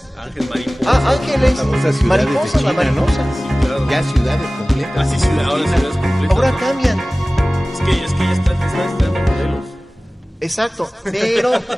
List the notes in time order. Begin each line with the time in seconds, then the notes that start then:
0.40 snare
0.55 snare
0.67 snare
0.82 snare
0.92 C#2 C#3 G#3 C4 F4 G#4 F5 C6 C#6, kick, closed hi-hat
1.08 closed hi-hat
1.20 muted clean electric guitar stroke, open hi-hat
1.34 C#2 G#3 C4 F4 G#4, closed hi-hat
1.47 kick, snare, clap
1.61 C#2, muted clean electric guitar stroke, closed hi-hat
1.73 C#3 G#3 C4 F4 G#4, open hi-hat
1.88 muted clean electric guitar stroke, closed hi-hat
2.01 C#2, kick, closed hi-hat
2.15 muted clean electric guitar stroke, closed hi-hat
2.27 G#3 C4 F4 G#4, open hi-hat
2.42 muted clean electric guitar stroke, closed hi-hat
2.54 C#3, muted clean electric guitar stroke, kick, snare, clap
2.69 G#3 C4 F4 G#4, closed hi-hat
2.81 C#2, muted clean electric guitar stroke, open hi-hat
2.97 C2, muted clean electric guitar stroke, closed hi-hat
3.07 C#2 C#3 G#3 C4 D#4 F4 G#4 D#6, kick, closed hi-hat
3.16 F4
3.23 closed hi-hat
3.35 muted clean electric guitar stroke, open hi-hat
3.49 C#2 G#3 C4 F4 G#4, closed hi-hat
3.62 kick, snare, clap
3.76 C#2, muted clean electric guitar stroke, closed hi-hat
3.88 C#3 G#3 C4 F4 G#4, open hi-hat
4.03 muted clean electric guitar stroke, closed hi-hat
4.15 C#2, muted clean electric guitar stroke, kick, closed hi-hat
4.30 G#3 C4 F4 G#4, closed hi-hat
4.42 G#3 C4 F4 G#4, open hi-hat
4.57 muted clean electric guitar stroke, closed hi-hat
4.69 C#3, muted clean electric guitar stroke, kick, snare, clap
4.83 G#3 C4 F4 G#4, closed hi-hat
4.95 C#2 C#3 G#3 C4 F4, muted clean electric guitar stroke, open hi-hat
5.11 F1, muted clean electric guitar stroke, closed hi-hat
5.21 F#1 C#3 F#3 A#3 C#4 F4 A#4 A#5 C#6, kick, closed hi-hat
5.39 closed hi-hat
5.49 muted clean electric guitar stroke, open hi-hat
5.64 F#1 F#3 C#4 F4 A#4, closed hi-hat
5.77 kick, snare, clap
5.91 F#1, muted clean electric guitar stroke, closed hi-hat
6.03 F#2 F#3 C#4 F4 A#4, open hi-hat
6.18 muted clean electric guitar stroke, closed hi-hat
6.30 F#1, muted clean electric guitar stroke, kick, closed hi-hat
6.45 F#3 C#4 F4 A#4, closed hi-hat
6.57 F#3 C#4 F4 A#4, open hi-hat
6.71 muted clean electric guitar stroke, closed hi-hat
6.83 F#2, muted clean electric guitar stroke, kick, snare, clap
6.98 F#3 C#4 F4 A#4, closed hi-hat
7.11 F#1, muted clean electric guitar stroke, open hi-hat
7.26 F1, muted clean electric guitar stroke, closed hi-hat
7.37 F#1 C#3 F#3 A#3 C#4 F4 A#4, kick, closed hi-hat
7.54 closed hi-hat
7.65 muted clean electric guitar stroke, open hi-hat
7.80 F#1 F#3 C#4 F4 A#4, closed hi-hat
7.92 kick, snare, clap
8.07 F#1, muted clean electric guitar stroke, closed hi-hat
8.19 F#2 F#3 C#4 F4 A#4, open hi-hat
8.34 muted clean electric guitar stroke, closed hi-hat
8.46 F#1, muted clean electric guitar stroke, kick, closed hi-hat
8.61 F#3 C#4 F4 A#4, closed hi-hat
8.72 C#3 F#3 G#3 C#4 F4 A#4, open hi-hat
8.80 A#3
8.88 muted clean electric guitar stroke, closed hi-hat
9.00 F#2 C#5, muted clean electric guitar stroke, kick, snare
9.15 F#1 F#3 C#4 F4 A#4
9.26 C#2 C#3 G#3 C4 C#4 F4 G#4 C5 F5, kick, crash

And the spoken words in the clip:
Ángel mariposa. Ah, ángeles, Las famosas ciudades mariposas, de China, ¿no? Sí, claro. Ya ciudades completas. Ciudad, en ahora China. ciudades completas. Ahora ¿no? cambian. Es que, es que ya están, están estrenando modelos. Exacto, pero